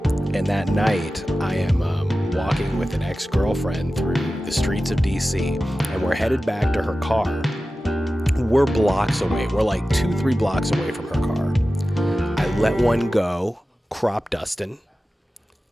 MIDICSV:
0, 0, Header, 1, 6, 480
1, 0, Start_track
1, 0, Key_signature, -2, "minor"
1, 0, Tempo, 821918
1, 27, Time_signature, 4, 2, 24, 8
1, 7683, End_track
2, 0, Start_track
2, 0, Title_t, "FM electric piano"
2, 0, Program_c, 0, 5
2, 25, Note_on_c, 0, 58, 84
2, 27, Note_on_c, 0, 62, 77
2, 30, Note_on_c, 0, 65, 76
2, 33, Note_on_c, 0, 69, 99
2, 362, Note_off_c, 0, 58, 0
2, 364, Note_off_c, 0, 62, 0
2, 365, Note_off_c, 0, 65, 0
2, 367, Note_off_c, 0, 69, 0
2, 391, Note_on_c, 0, 58, 72
2, 394, Note_on_c, 0, 62, 67
2, 397, Note_on_c, 0, 65, 64
2, 400, Note_on_c, 0, 69, 80
2, 719, Note_off_c, 0, 58, 0
2, 720, Note_off_c, 0, 62, 0
2, 722, Note_off_c, 0, 65, 0
2, 723, Note_off_c, 0, 69, 0
2, 743, Note_on_c, 0, 58, 85
2, 747, Note_on_c, 0, 62, 78
2, 749, Note_on_c, 0, 65, 75
2, 752, Note_on_c, 0, 69, 88
2, 1198, Note_off_c, 0, 58, 0
2, 1200, Note_off_c, 0, 62, 0
2, 1201, Note_off_c, 0, 65, 0
2, 1203, Note_off_c, 0, 69, 0
2, 1223, Note_on_c, 0, 58, 73
2, 1226, Note_on_c, 0, 62, 68
2, 1229, Note_on_c, 0, 65, 69
2, 1231, Note_on_c, 0, 70, 83
2, 1351, Note_off_c, 0, 58, 0
2, 1353, Note_off_c, 0, 62, 0
2, 1354, Note_off_c, 0, 65, 0
2, 1356, Note_off_c, 0, 70, 0
2, 1590, Note_on_c, 0, 58, 74
2, 1593, Note_on_c, 0, 62, 70
2, 1596, Note_on_c, 0, 65, 67
2, 1599, Note_on_c, 0, 69, 84
2, 1662, Note_off_c, 0, 58, 0
2, 1664, Note_off_c, 0, 62, 0
2, 1666, Note_off_c, 0, 65, 0
2, 1667, Note_off_c, 0, 69, 0
2, 1943, Note_on_c, 0, 57, 84
2, 1947, Note_on_c, 0, 60, 79
2, 1949, Note_on_c, 0, 63, 78
2, 1952, Note_on_c, 0, 67, 94
2, 2282, Note_off_c, 0, 57, 0
2, 2283, Note_off_c, 0, 60, 0
2, 2284, Note_off_c, 0, 63, 0
2, 2286, Note_off_c, 0, 67, 0
2, 2310, Note_on_c, 0, 57, 77
2, 2313, Note_on_c, 0, 60, 66
2, 2316, Note_on_c, 0, 63, 64
2, 2319, Note_on_c, 0, 67, 82
2, 2638, Note_off_c, 0, 57, 0
2, 2640, Note_off_c, 0, 60, 0
2, 2641, Note_off_c, 0, 63, 0
2, 2643, Note_off_c, 0, 67, 0
2, 2662, Note_on_c, 0, 57, 88
2, 2665, Note_on_c, 0, 60, 78
2, 2668, Note_on_c, 0, 63, 78
2, 2671, Note_on_c, 0, 67, 92
2, 3118, Note_off_c, 0, 57, 0
2, 3119, Note_off_c, 0, 60, 0
2, 3121, Note_off_c, 0, 63, 0
2, 3122, Note_off_c, 0, 67, 0
2, 3143, Note_on_c, 0, 57, 73
2, 3145, Note_on_c, 0, 60, 70
2, 3148, Note_on_c, 0, 63, 72
2, 3151, Note_on_c, 0, 69, 86
2, 3271, Note_off_c, 0, 57, 0
2, 3273, Note_off_c, 0, 60, 0
2, 3274, Note_off_c, 0, 63, 0
2, 3275, Note_off_c, 0, 69, 0
2, 3511, Note_on_c, 0, 57, 78
2, 3513, Note_on_c, 0, 60, 71
2, 3516, Note_on_c, 0, 63, 72
2, 3519, Note_on_c, 0, 67, 86
2, 3583, Note_off_c, 0, 57, 0
2, 3584, Note_off_c, 0, 60, 0
2, 3586, Note_off_c, 0, 63, 0
2, 3587, Note_off_c, 0, 67, 0
2, 3864, Note_on_c, 0, 58, 86
2, 3867, Note_on_c, 0, 62, 81
2, 3870, Note_on_c, 0, 65, 77
2, 3873, Note_on_c, 0, 67, 97
2, 4202, Note_off_c, 0, 58, 0
2, 4204, Note_off_c, 0, 62, 0
2, 4205, Note_off_c, 0, 65, 0
2, 4206, Note_off_c, 0, 67, 0
2, 4228, Note_on_c, 0, 58, 74
2, 4231, Note_on_c, 0, 62, 65
2, 4234, Note_on_c, 0, 65, 67
2, 4237, Note_on_c, 0, 67, 85
2, 4557, Note_off_c, 0, 58, 0
2, 4559, Note_off_c, 0, 62, 0
2, 4560, Note_off_c, 0, 65, 0
2, 4562, Note_off_c, 0, 67, 0
2, 4582, Note_on_c, 0, 58, 86
2, 4584, Note_on_c, 0, 62, 80
2, 4588, Note_on_c, 0, 65, 77
2, 4591, Note_on_c, 0, 67, 92
2, 5037, Note_off_c, 0, 58, 0
2, 5039, Note_off_c, 0, 62, 0
2, 5041, Note_off_c, 0, 65, 0
2, 5042, Note_off_c, 0, 67, 0
2, 5063, Note_on_c, 0, 58, 74
2, 5066, Note_on_c, 0, 62, 72
2, 5069, Note_on_c, 0, 65, 68
2, 5072, Note_on_c, 0, 70, 81
2, 5192, Note_off_c, 0, 58, 0
2, 5193, Note_off_c, 0, 62, 0
2, 5194, Note_off_c, 0, 65, 0
2, 5196, Note_off_c, 0, 70, 0
2, 5429, Note_on_c, 0, 58, 78
2, 5432, Note_on_c, 0, 62, 70
2, 5435, Note_on_c, 0, 65, 73
2, 5438, Note_on_c, 0, 67, 88
2, 5502, Note_off_c, 0, 58, 0
2, 5504, Note_off_c, 0, 62, 0
2, 5505, Note_off_c, 0, 65, 0
2, 5506, Note_off_c, 0, 67, 0
2, 5783, Note_on_c, 0, 58, 89
2, 5785, Note_on_c, 0, 62, 80
2, 5788, Note_on_c, 0, 65, 82
2, 5791, Note_on_c, 0, 69, 96
2, 6121, Note_off_c, 0, 58, 0
2, 6123, Note_off_c, 0, 62, 0
2, 6124, Note_off_c, 0, 65, 0
2, 6126, Note_off_c, 0, 69, 0
2, 6150, Note_on_c, 0, 58, 72
2, 6153, Note_on_c, 0, 62, 70
2, 6155, Note_on_c, 0, 65, 67
2, 6158, Note_on_c, 0, 69, 80
2, 6478, Note_off_c, 0, 58, 0
2, 6480, Note_off_c, 0, 62, 0
2, 6481, Note_off_c, 0, 65, 0
2, 6482, Note_off_c, 0, 69, 0
2, 6505, Note_on_c, 0, 58, 86
2, 6507, Note_on_c, 0, 62, 77
2, 6511, Note_on_c, 0, 65, 80
2, 6514, Note_on_c, 0, 69, 92
2, 6959, Note_off_c, 0, 58, 0
2, 6960, Note_off_c, 0, 62, 0
2, 6962, Note_off_c, 0, 65, 0
2, 6964, Note_off_c, 0, 69, 0
2, 6983, Note_on_c, 0, 58, 74
2, 6986, Note_on_c, 0, 62, 70
2, 6989, Note_on_c, 0, 65, 69
2, 6992, Note_on_c, 0, 70, 86
2, 7111, Note_off_c, 0, 58, 0
2, 7113, Note_off_c, 0, 62, 0
2, 7115, Note_off_c, 0, 65, 0
2, 7116, Note_off_c, 0, 70, 0
2, 7351, Note_on_c, 0, 58, 81
2, 7354, Note_on_c, 0, 62, 69
2, 7357, Note_on_c, 0, 65, 68
2, 7360, Note_on_c, 0, 69, 84
2, 7423, Note_off_c, 0, 58, 0
2, 7425, Note_off_c, 0, 62, 0
2, 7426, Note_off_c, 0, 65, 0
2, 7428, Note_off_c, 0, 69, 0
2, 7683, End_track
3, 0, Start_track
3, 0, Title_t, "String machine"
3, 0, Program_c, 1, 50
3, 0, Note_on_c, 1, 53, 77
3, 0, Note_on_c, 1, 58, 67
3, 0, Note_on_c, 1, 67, 83
3, 0, Note_on_c, 1, 69, 74
3, 1925, Note_off_c, 1, 53, 0
3, 1925, Note_off_c, 1, 58, 0
3, 1925, Note_off_c, 1, 67, 0
3, 1950, Note_on_c, 1, 51, 78
3, 1950, Note_on_c, 1, 60, 70
3, 1950, Note_on_c, 1, 65, 83
3, 3604, Note_off_c, 1, 69, 0
3, 3612, Note_off_c, 1, 60, 0
3, 3612, Note_off_c, 1, 65, 0
3, 3629, Note_on_c, 1, 62, 72
3, 3629, Note_on_c, 1, 67, 85
3, 3630, Note_on_c, 1, 58, 72
3, 4579, Note_off_c, 1, 62, 0
3, 5766, Note_off_c, 1, 51, 0
3, 5786, Note_on_c, 1, 53, 76
3, 5787, Note_on_c, 1, 69, 70
3, 7683, Note_off_c, 1, 53, 0
3, 7683, Note_off_c, 1, 58, 0
3, 7683, Note_off_c, 1, 67, 0
3, 7683, Note_off_c, 1, 69, 0
3, 7683, End_track
4, 0, Start_track
4, 0, Title_t, "Tenor saxophone"
4, 0, Program_c, 2, 66
4, 5786, Note_on_c, 2, 55, 84
4, 5868, Note_off_c, 2, 55, 0
4, 5914, Note_on_c, 2, 55, 72
4, 5987, Note_off_c, 2, 55, 0
4, 6986, Note_on_c, 2, 53, 92
4, 7204, Note_off_c, 2, 53, 0
4, 7224, Note_on_c, 2, 55, 86
4, 7683, Note_off_c, 2, 55, 0
4, 7683, End_track
5, 0, Start_track
5, 0, Title_t, "Slap bass"
5, 0, Program_c, 3, 36
5, 27, Note_on_c, 3, 31, 94
5, 347, Note_off_c, 3, 31, 0
5, 395, Note_on_c, 3, 31, 95
5, 482, Note_off_c, 3, 31, 0
5, 748, Note_on_c, 3, 31, 100
5, 1307, Note_off_c, 3, 31, 0
5, 1355, Note_on_c, 3, 38, 97
5, 1441, Note_off_c, 3, 38, 0
5, 1468, Note_on_c, 3, 29, 75
5, 1655, Note_off_c, 3, 29, 0
5, 1708, Note_on_c, 3, 31, 89
5, 1805, Note_off_c, 3, 31, 0
5, 1948, Note_on_c, 3, 29, 94
5, 2267, Note_off_c, 3, 29, 0
5, 2314, Note_on_c, 3, 29, 95
5, 2401, Note_off_c, 3, 29, 0
5, 2667, Note_on_c, 3, 29, 94
5, 3227, Note_off_c, 3, 29, 0
5, 3272, Note_on_c, 3, 36, 100
5, 3360, Note_off_c, 3, 36, 0
5, 3386, Note_on_c, 3, 39, 83
5, 3574, Note_off_c, 3, 39, 0
5, 3627, Note_on_c, 3, 39, 91
5, 3724, Note_off_c, 3, 39, 0
5, 3866, Note_on_c, 3, 39, 96
5, 4186, Note_off_c, 3, 39, 0
5, 4234, Note_on_c, 3, 39, 89
5, 4321, Note_off_c, 3, 39, 0
5, 4585, Note_on_c, 3, 39, 94
5, 5146, Note_off_c, 3, 39, 0
5, 5193, Note_on_c, 3, 34, 99
5, 5281, Note_off_c, 3, 34, 0
5, 5306, Note_on_c, 3, 34, 92
5, 5404, Note_off_c, 3, 34, 0
5, 5433, Note_on_c, 3, 34, 94
5, 5615, Note_off_c, 3, 34, 0
5, 5673, Note_on_c, 3, 34, 78
5, 5761, Note_off_c, 3, 34, 0
5, 5786, Note_on_c, 3, 31, 89
5, 6106, Note_off_c, 3, 31, 0
5, 6153, Note_on_c, 3, 31, 93
5, 6241, Note_off_c, 3, 31, 0
5, 6506, Note_on_c, 3, 31, 95
5, 7067, Note_off_c, 3, 31, 0
5, 7115, Note_on_c, 3, 38, 101
5, 7201, Note_off_c, 3, 38, 0
5, 7228, Note_on_c, 3, 29, 78
5, 7415, Note_off_c, 3, 29, 0
5, 7467, Note_on_c, 3, 31, 94
5, 7564, Note_off_c, 3, 31, 0
5, 7683, End_track
6, 0, Start_track
6, 0, Title_t, "Drums"
6, 28, Note_on_c, 9, 36, 113
6, 28, Note_on_c, 9, 42, 74
6, 86, Note_off_c, 9, 36, 0
6, 86, Note_off_c, 9, 42, 0
6, 155, Note_on_c, 9, 42, 34
6, 213, Note_off_c, 9, 42, 0
6, 267, Note_on_c, 9, 42, 77
6, 326, Note_off_c, 9, 42, 0
6, 394, Note_on_c, 9, 42, 52
6, 453, Note_off_c, 9, 42, 0
6, 508, Note_on_c, 9, 38, 121
6, 508, Note_on_c, 9, 42, 73
6, 566, Note_off_c, 9, 38, 0
6, 566, Note_off_c, 9, 42, 0
6, 747, Note_on_c, 9, 42, 79
6, 805, Note_off_c, 9, 42, 0
6, 874, Note_on_c, 9, 42, 53
6, 932, Note_off_c, 9, 42, 0
6, 988, Note_on_c, 9, 36, 122
6, 988, Note_on_c, 9, 42, 74
6, 1046, Note_off_c, 9, 42, 0
6, 1047, Note_off_c, 9, 36, 0
6, 1228, Note_on_c, 9, 38, 61
6, 1228, Note_on_c, 9, 42, 78
6, 1287, Note_off_c, 9, 38, 0
6, 1287, Note_off_c, 9, 42, 0
6, 1355, Note_on_c, 9, 42, 51
6, 1413, Note_off_c, 9, 42, 0
6, 1467, Note_on_c, 9, 38, 114
6, 1467, Note_on_c, 9, 42, 77
6, 1526, Note_off_c, 9, 38, 0
6, 1526, Note_off_c, 9, 42, 0
6, 1708, Note_on_c, 9, 42, 76
6, 1766, Note_off_c, 9, 42, 0
6, 1834, Note_on_c, 9, 42, 53
6, 1892, Note_off_c, 9, 42, 0
6, 1947, Note_on_c, 9, 42, 77
6, 1948, Note_on_c, 9, 36, 121
6, 2005, Note_off_c, 9, 42, 0
6, 2007, Note_off_c, 9, 36, 0
6, 2074, Note_on_c, 9, 42, 36
6, 2133, Note_off_c, 9, 42, 0
6, 2188, Note_on_c, 9, 42, 74
6, 2246, Note_off_c, 9, 42, 0
6, 2314, Note_on_c, 9, 42, 51
6, 2372, Note_off_c, 9, 42, 0
6, 2426, Note_on_c, 9, 38, 117
6, 2426, Note_on_c, 9, 42, 79
6, 2485, Note_off_c, 9, 38, 0
6, 2485, Note_off_c, 9, 42, 0
6, 2667, Note_on_c, 9, 42, 75
6, 2668, Note_on_c, 9, 36, 63
6, 2725, Note_off_c, 9, 42, 0
6, 2726, Note_off_c, 9, 36, 0
6, 2794, Note_on_c, 9, 42, 51
6, 2853, Note_off_c, 9, 42, 0
6, 2907, Note_on_c, 9, 42, 71
6, 2908, Note_on_c, 9, 36, 126
6, 2965, Note_off_c, 9, 42, 0
6, 2966, Note_off_c, 9, 36, 0
6, 3147, Note_on_c, 9, 42, 77
6, 3206, Note_off_c, 9, 42, 0
6, 3274, Note_on_c, 9, 42, 48
6, 3332, Note_off_c, 9, 42, 0
6, 3387, Note_on_c, 9, 38, 112
6, 3387, Note_on_c, 9, 42, 76
6, 3445, Note_off_c, 9, 38, 0
6, 3445, Note_off_c, 9, 42, 0
6, 3627, Note_on_c, 9, 42, 78
6, 3685, Note_off_c, 9, 42, 0
6, 3753, Note_on_c, 9, 42, 51
6, 3811, Note_off_c, 9, 42, 0
6, 3867, Note_on_c, 9, 36, 118
6, 3867, Note_on_c, 9, 42, 68
6, 3925, Note_off_c, 9, 36, 0
6, 3925, Note_off_c, 9, 42, 0
6, 3993, Note_on_c, 9, 42, 32
6, 4052, Note_off_c, 9, 42, 0
6, 4107, Note_on_c, 9, 42, 76
6, 4165, Note_off_c, 9, 42, 0
6, 4233, Note_on_c, 9, 42, 49
6, 4291, Note_off_c, 9, 42, 0
6, 4346, Note_on_c, 9, 38, 112
6, 4346, Note_on_c, 9, 42, 73
6, 4404, Note_off_c, 9, 38, 0
6, 4404, Note_off_c, 9, 42, 0
6, 4586, Note_on_c, 9, 42, 70
6, 4644, Note_off_c, 9, 42, 0
6, 4711, Note_on_c, 9, 42, 46
6, 4770, Note_off_c, 9, 42, 0
6, 4824, Note_on_c, 9, 42, 72
6, 4827, Note_on_c, 9, 36, 114
6, 4883, Note_off_c, 9, 42, 0
6, 4885, Note_off_c, 9, 36, 0
6, 5065, Note_on_c, 9, 38, 60
6, 5065, Note_on_c, 9, 42, 76
6, 5123, Note_off_c, 9, 38, 0
6, 5123, Note_off_c, 9, 42, 0
6, 5192, Note_on_c, 9, 42, 48
6, 5250, Note_off_c, 9, 42, 0
6, 5306, Note_on_c, 9, 38, 114
6, 5306, Note_on_c, 9, 42, 73
6, 5364, Note_off_c, 9, 38, 0
6, 5364, Note_off_c, 9, 42, 0
6, 5546, Note_on_c, 9, 42, 72
6, 5604, Note_off_c, 9, 42, 0
6, 5672, Note_on_c, 9, 42, 50
6, 5730, Note_off_c, 9, 42, 0
6, 5786, Note_on_c, 9, 42, 66
6, 5787, Note_on_c, 9, 36, 109
6, 5845, Note_off_c, 9, 36, 0
6, 5845, Note_off_c, 9, 42, 0
6, 5913, Note_on_c, 9, 42, 33
6, 5972, Note_off_c, 9, 42, 0
6, 6026, Note_on_c, 9, 42, 74
6, 6084, Note_off_c, 9, 42, 0
6, 6153, Note_on_c, 9, 42, 47
6, 6211, Note_off_c, 9, 42, 0
6, 6266, Note_on_c, 9, 38, 118
6, 6266, Note_on_c, 9, 42, 71
6, 6324, Note_off_c, 9, 38, 0
6, 6324, Note_off_c, 9, 42, 0
6, 6506, Note_on_c, 9, 42, 68
6, 6507, Note_on_c, 9, 36, 61
6, 6565, Note_off_c, 9, 36, 0
6, 6565, Note_off_c, 9, 42, 0
6, 6634, Note_on_c, 9, 42, 48
6, 6692, Note_off_c, 9, 42, 0
6, 6747, Note_on_c, 9, 36, 121
6, 6747, Note_on_c, 9, 42, 70
6, 6805, Note_off_c, 9, 36, 0
6, 6806, Note_off_c, 9, 42, 0
6, 6988, Note_on_c, 9, 42, 73
6, 7046, Note_off_c, 9, 42, 0
6, 7115, Note_on_c, 9, 42, 49
6, 7173, Note_off_c, 9, 42, 0
6, 7228, Note_on_c, 9, 38, 109
6, 7228, Note_on_c, 9, 42, 73
6, 7286, Note_off_c, 9, 38, 0
6, 7286, Note_off_c, 9, 42, 0
6, 7468, Note_on_c, 9, 42, 73
6, 7526, Note_off_c, 9, 42, 0
6, 7595, Note_on_c, 9, 42, 48
6, 7653, Note_off_c, 9, 42, 0
6, 7683, End_track
0, 0, End_of_file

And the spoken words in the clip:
And that night, I am um, walking with an ex girlfriend through the streets of DC, and we're headed back to her car. We're blocks away. We're like two, three blocks away from her car. I let one go, crop dusting,